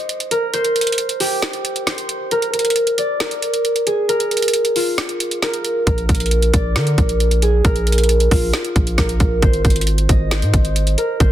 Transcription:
Already playing: C5 D#5
0.09 closed hi-hat
0.20 closed hi-hat
0.31 A#4, closed hi-hat
0.54 C5, closed hi-hat
0.65 closed hi-hat
0.76 closed hi-hat
0.81 closed hi-hat
0.87 closed hi-hat
0.92 closed hi-hat
0.98 closed hi-hat
1.09 closed hi-hat
1.20 G4, open hi-hat
1.42 snare, closed hi-hat
1.53 closed hi-hat
1.65 closed hi-hat
1.76 closed hi-hat
1.87 C5, snare, closed hi-hat
1.98 closed hi-hat
2.09 closed hi-hat
2.31 A#4, closed hi-hat
2.42 closed hi-hat
2.54 A#4, closed hi-hat
2.59 closed hi-hat
2.65 closed hi-hat
2.70 closed hi-hat
2.76 closed hi-hat
2.87 closed hi-hat
2.98 D5, closed hi-hat
3.20 A#4, snare, closed hi-hat
3.31 closed hi-hat
3.42 closed hi-hat
3.54 closed hi-hat
3.65 closed hi-hat
3.76 closed hi-hat
3.87 G#4, closed hi-hat
4.09 A#4, closed hi-hat
4.20 closed hi-hat
4.31 closed hi-hat
4.37 closed hi-hat
4.42 closed hi-hat
4.48 closed hi-hat
4.54 closed hi-hat
4.65 closed hi-hat
4.76 F4, open hi-hat
4.98 snare, closed hi-hat
5.09 closed hi-hat
5.20 closed hi-hat
5.31 closed hi-hat
5.42 A#4, snare, closed hi-hat
5.54 closed hi-hat
5.65 closed hi-hat
5.87 A#1 A#4, kick, closed hi-hat
5.98 closed hi-hat
6.09 A#1 A#4, kick, closed hi-hat
6.15 closed hi-hat
6.20 closed hi-hat
6.26 closed hi-hat
6.31 closed hi-hat
6.42 closed hi-hat
6.54 A#1 D5, kick, closed hi-hat
6.76 D3 A#4, snare, closed hi-hat
6.87 closed hi-hat
6.98 A#1, kick, closed hi-hat
7.09 closed hi-hat
7.20 closed hi-hat
7.31 closed hi-hat
7.42 G#4, closed hi-hat
7.65 A#1 A#4, kick, closed hi-hat
7.76 closed hi-hat
7.87 closed hi-hat
7.92 closed hi-hat
7.98 closed hi-hat
8.04 closed hi-hat
8.09 closed hi-hat
8.20 closed hi-hat
8.31 A#1 F4, kick, open hi-hat
8.54 snare, closed hi-hat
8.64 closed hi-hat
8.76 A#1, kick, closed hi-hat
8.87 closed hi-hat
8.98 A#1 A#4, kick, snare, closed hi-hat
9.09 closed hi-hat
9.20 A#1, kick, closed hi-hat
9.42 G#1 C5, kick, closed hi-hat
9.53 closed hi-hat
9.65 G#1 C5, kick, closed hi-hat
9.70 closed hi-hat
9.76 closed hi-hat
9.81 closed hi-hat
9.87 closed hi-hat
9.98 closed hi-hat
10.09 G#1 D#5, kick, closed hi-hat
10.31 C5, snare, closed hi-hat
10.42 G#2, closed hi-hat
10.54 G#1, kick, closed hi-hat
10.65 closed hi-hat
10.76 closed hi-hat
10.87 closed hi-hat
10.98 A#4, closed hi-hat
11.20 G#1 C5, kick, closed hi-hat

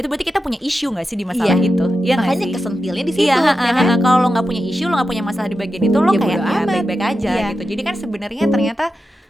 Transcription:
1.48 F#3 A#3 C#4 A#4
3.79 F#3 A#3 C#4 A#4
5.81 G#3 B3 D#4 A#4
8.41 G#3 C#4 D#4 C#5

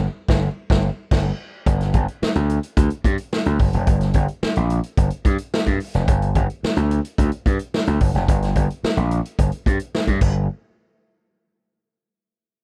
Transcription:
0.28 G1, kick, snare
0.70 G1, kick, snare
1.11 G1, kick, snare, crash
1.66 G1, kick, closed hi-hat
1.81 snare, closed hi-hat
1.94 G1, kick, closed hi-hat
2.08 closed hi-hat
2.22 muted slap bass stroke, snare
2.35 D2, closed hi-hat
2.50 closed hi-hat
2.63 closed hi-hat
2.77 D2, kick, closed hi-hat
2.90 closed hi-hat
3.04 G2, kick, closed hi-hat
3.18 closed hi-hat
3.33 snare
3.45 D2, closed hi-hat
3.59 G1, kick, open hi-hat
3.73 F1, closed hi-hat
3.87 G1, kick, closed hi-hat
4.01 snare, closed hi-hat
4.14 G1, kick, closed hi-hat
4.28 closed hi-hat
4.43 muted slap bass stroke, snare
4.56 A#1, closed hi-hat
4.70 closed hi-hat
4.84 closed hi-hat
4.97 G1, kick, closed hi-hat
5.10 closed hi-hat
5.25 G2, kick, closed hi-hat
5.38 closed hi-hat
5.54 snare
5.66 G2, kick, closed hi-hat
5.80 open hi-hat
5.94 F1, snare, closed hi-hat
6.08 G1, kick, closed hi-hat
6.22 closed hi-hat
6.35 G1, kick, closed hi-hat
6.50 closed hi-hat
6.63 muted slap bass stroke, snare
6.77 D2, closed hi-hat
6.91 closed hi-hat
7.05 closed hi-hat
7.18 D2, kick, closed hi-hat
7.32 closed hi-hat
7.46 G2, kick, closed hi-hat
7.59 closed hi-hat
7.74 snare
7.87 D2, closed hi-hat
8.00 G1, kick, open hi-hat
8.15 F1, snare, closed hi-hat
8.28 G1, kick, closed hi-hat
8.42 snare, closed hi-hat
8.56 G1, kick, closed hi-hat
8.70 closed hi-hat
8.83 muted slap bass stroke, snare
8.97 A#1, closed hi-hat
9.11 closed hi-hat
9.25 closed hi-hat
9.39 G1, kick, closed hi-hat
9.52 closed hi-hat
9.66 G2, kick, closed hi-hat
9.79 closed hi-hat
9.95 snare
10.07 G2, kick, closed hi-hat
10.21 G1, kick, crash

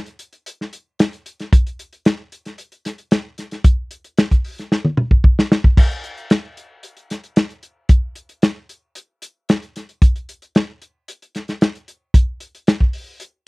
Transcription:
0.06 closed hi-hat
0.19 closed hi-hat
0.33 closed hi-hat
0.46 closed hi-hat
0.61 snare
0.73 closed hi-hat
0.99 snare, closed hi-hat
1.13 closed hi-hat
1.26 closed hi-hat
1.40 snare, closed hi-hat
1.53 kick, closed hi-hat
1.67 closed hi-hat
1.79 closed hi-hat
1.93 closed hi-hat
2.05 snare, closed hi-hat
2.32 closed hi-hat
2.45 snare, closed hi-hat
2.58 closed hi-hat
2.72 closed hi-hat
2.85 snare, closed hi-hat
2.98 closed hi-hat
3.11 snare, closed hi-hat
3.38 snare, closed hi-hat
3.51 snare, closed hi-hat
3.64 kick, closed hi-hat
3.91 closed hi-hat
4.04 closed hi-hat
4.18 snare, closed hi-hat
4.31 kick, closed hi-hat
4.44 open hi-hat
4.58 snare, closed hi-hat
4.72 snare
4.85 high tom
4.97 mid tom
5.11 kick
5.24 kick
5.39 snare
5.52 snare
5.64 kick
5.77 kick, crash
5.91 closed hi-hat
6.04 closed hi-hat
6.17 closed hi-hat
6.30 snare, closed hi-hat
6.57 closed hi-hat
6.83 closed hi-hat
6.97 closed hi-hat
7.10 snare, closed hi-hat
7.24 closed hi-hat
7.36 snare, closed hi-hat
7.50 closed hi-hat
7.63 closed hi-hat
7.89 kick, closed hi-hat
8.15 closed hi-hat
8.29 closed hi-hat
8.42 snare, closed hi-hat
8.69 closed hi-hat
8.95 closed hi-hat
9.22 closed hi-hat
9.49 snare, closed hi-hat
9.62 closed hi-hat
9.76 snare, closed hi-hat
9.89 closed hi-hat
10.02 kick, closed hi-hat
10.16 closed hi-hat
10.29 closed hi-hat
10.42 closed hi-hat
10.55 snare, closed hi-hat
10.82 closed hi-hat
11.08 closed hi-hat
11.22 closed hi-hat
11.35 snare, closed hi-hat
11.48 snare, closed hi-hat
11.61 snare, closed hi-hat
11.75 closed hi-hat
11.88 closed hi-hat
12.14 kick, closed hi-hat
12.40 closed hi-hat
12.55 closed hi-hat
12.67 snare, closed hi-hat
12.80 kick
12.93 open hi-hat
13.20 closed hi-hat

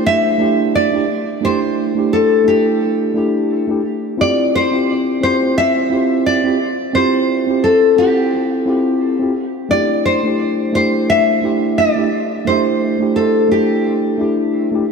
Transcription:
Already playing: A3 D4 E4 G4
0.06 E5
0.38 A3 D4 E4 G4
0.75 D5
0.92 A3 D4 E4 G4
1.41 A3 D4 E4 G4 C5
1.95 A3 D4 E4 G4
2.13 A4
2.44 A3 D4 E4 G4
3.14 A3 D4 E4 G4
3.68 A3 D4 E4 G4
4.18 C4 E4 F4 G4 D5
4.55 C5
4.71 C4 E4 F4 G4
5.21 C4 E4 F4 G4 C5
5.58 E5
5.90 C4 E4 F4 G4
6.26 D5
6.44 C4 E4 F4 G4
6.93 C4 E4 F4 G4 C5
7.47 C4 E4 F4
7.51 G4
7.64 A4
7.97 C4 E4 F4 G4
8.66 C4 E4 F4 G4
9.19 C4 E4 F4 G4
9.69 A3 D4 E4 G4 D5
10.05 C5
10.23 A3 D4 E4 G4
10.73 A3 D4 E4 G4 C5
11.10 E5
11.42 A3 D4 E4 G4
11.78 D5
11.95 A3 D4 E4 G4
12.45 A3 D4 E4 G4 C5
12.99 A3 D4 E4 G4
13.16 A4
13.48 A3 D4 E4 G4
14.18 A3 D4 E4 G4
14.72 A3 D4 E4 G4

